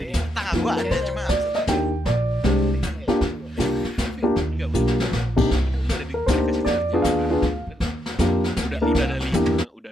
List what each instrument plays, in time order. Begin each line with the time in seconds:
0.01 muted upright bass stroke
0.13 upright bass D#2, kick, snare, hi-hat pedal
0.39 snare
0.52 upright bass F2, grand piano A#3 B3 D#4 F4, kick, snare
0.77 grand piano A#4, snare
0.91 upright bass C2, grand piano C5, brush sweep, kick, snare
1.29 upright bass D2, grand piano D5, kick, snare, hi-hat pedal
1.54 grand piano D#5, snare
1.67 upright bass D#2, grand piano A#3 D4 D#4 G4 G5, kick, snare, hi-hat pedal
2.05 upright bass A#1, grand piano D5, brush sweep, kick, snare
2.44 upright bass C2, grand piano G#3 C4 D4 G4, kick, snare
2.82 upright bass D2, kick, snare, hi-hat pedal
3.07 grand piano A#3 D4 F4 G4, muted upright bass stroke, snare
3.21 upright bass D#2, brush sweep, kick, snare
3.58 upright bass C2, grand piano A#3 D4 F4 G4, kick, snare, hi-hat pedal
3.84 muted upright bass stroke, snare
3.98 upright bass D2, kick, snare, hi-hat pedal
4.23 grand piano A#3 D4 F4 G4
4.36 upright bass D#2, brush sweep, kick, snare
4.74 upright bass B1, grand piano A#3 D4 F4 G4, hi-hat pedal
4.87 snare
5.00 snare
5.12 upright bass A#1, snare
5.36 grand piano C3 A#3 D4 D#4 G4, kick, crash
5.51 upright bass C2, brush sweep, kick, snare
5.89 upright bass D#2, kick, snare, hi-hat pedal
6.14 grand piano A#4
6.26 upright bass D2, grand piano A#3 D4 D#4 G4 C5, kick, snare, hi-hat pedal
6.53 snare
6.65 upright bass F2, grand piano D5, brush sweep, kick, snare
6.93 grand piano B3 D4 F4 G#4
7.02 upright bass D#2, grand piano F5, kick, snare, hi-hat pedal
7.30 grand piano B3 D4 F4 G#4
7.42 upright bass D2, kick, snare
7.67 muted upright bass stroke
7.80 upright bass D#2, brush sweep, kick, snare
8.06 snare
8.19 upright bass F2, grand piano A#3 D4 F4 G4, kick, snare, hi-hat pedal
8.44 snare
8.56 upright bass D2, kick, snare, hi-hat pedal
8.82 grand piano A#3 D4 E4 A#4
8.94 upright bass C2, brush sweep, kick, snare
9.20 snare
9.32 upright bass E2, grand piano A#3 D4 E4 G4, floor tom, hi-hat pedal
9.46 floor tom
9.58 snare